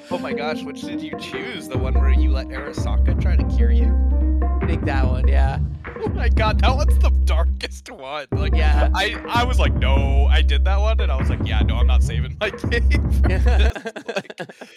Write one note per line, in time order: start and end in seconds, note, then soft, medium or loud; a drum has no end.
0.10 0.26 C4 medium
0.10 closed hi-hat medium
0.31 0.47 A#3 medium
0.31 cross-stick medium
0.41 closed hi-hat medium
0.52 0.81 C4 medium
0.82 0.90 D4 medium
0.82 closed hi-hat soft
0.89 1.08 D#4 medium
0.89 closed hi-hat medium
0.96 closed hi-hat medium
1.13 1.29 F4 medium
1.13 cross-stick medium
1.13 closed hi-hat medium
1.33 1.49 G4 medium
1.33 clap loud
1.33 closed hi-hat medium
1.44 closed hi-hat medium
1.55 1.70 D#4 medium
1.55 closed hi-hat medium
1.75 2.34 C2 loud
1.75 1.90 G4 loud
1.75 kick loud
1.75 closed hi-hat medium
1.95 2.11 F4 medium
1.95 cross-stick medium
2.05 closed hi-hat medium
2.16 2.74 D#4 medium
2.46 closed hi-hat medium
2.57 clap loud
2.57 closed hi-hat medium
2.67 cross-stick loud
2.77 3.07 C2 loud
2.77 3.35 D4 medium
2.77 kick loud
2.77 closed hi-hat medium
3.08 3.18 C2 loud
3.08 kick loud
3.18 3.38 C2 loud
3.29 closed hi-hat medium
3.39 4.58 C2 loud
3.39 3.55 C4 medium
3.39 kick loud
3.39 closed hi-hat medium
3.59 3.75 A#3 medium
3.70 closed hi-hat medium
3.80 4.09 C4 medium
4.10 4.19 D4 medium
4.10 closed hi-hat medium
4.21 4.37 D#4 medium
4.21 closed hi-hat medium
4.42 4.58 F4 medium
4.42 cross-stick medium
4.42 closed hi-hat medium
4.62 4.72 C2 loud
4.62 4.78 G4 medium
4.62 clap loud
4.62 closed hi-hat medium
4.73 4.82 C2 loud
4.73 kick loud
4.73 closed hi-hat soft
4.79 5.03 C2 loud
4.79 4.99 D#4 medium
4.79 kick medium
4.79 closed hi-hat medium
4.86 closed hi-hat medium
4.93 closed hi-hat medium
5.00 5.46 C2 loud
5.00 kick loud
5.00 closed hi-hat medium
5.07 closed hi-hat medium
5.24 cross-stick medium
5.34 closed hi-hat medium
5.45 5.56 D#3 loud
5.55 5.65 C2 loud
5.75 closed hi-hat medium
5.85 clap loud
5.85 closed hi-hat medium
5.96 cross-stick medium
6.06 6.36 C2 loud
6.06 kick loud
6.06 closed hi-hat medium
6.37 6.47 C2 loud
6.37 kick loud
6.47 6.67 C2 loud
6.58 closed hi-hat medium
6.68 7.50 C2 loud
6.68 kick loud
6.68 closed hi-hat medium
6.88 cross-stick medium
6.98 closed hi-hat medium
7.40 closed hi-hat soft
7.47 closed hi-hat medium
8.32 8.91 C2 loud
8.32 8.48 G4 loud
8.32 kick loud
8.52 8.68 F4 medium
8.52 cross-stick medium
8.74 9.31 D#4 medium
9.14 clap loud
9.25 cross-stick loud
9.35 9.65 C2 loud
9.35 9.93 D4 medium
9.35 kick loud
9.66 9.75 C2 loud
9.66 kick loud
9.76 9.96 C2 loud
9.97 11.16 C2 loud
9.97 kick loud
10.99 cross-stick medium
11.20 11.30 C2 loud
11.20 clap loud
11.30 11.40 C2 loud
11.30 kick loud
11.40 11.60 C2 loud
11.40 kick medium
11.61 12.04 C2 loud
11.61 kick loud
11.82 cross-stick medium
12.02 12.14 D#3 loud
12.12 12.22 C2 loud
12.43 clap loud
12.53 cross-stick loud
12.64 12.93 C2 loud
12.64 kick loud
12.95 13.04 C2 loud
12.95 kick loud
13.05 13.25 C2 loud
13.25 13.70 C2 loud
13.25 kick loud
13.46 cross-stick medium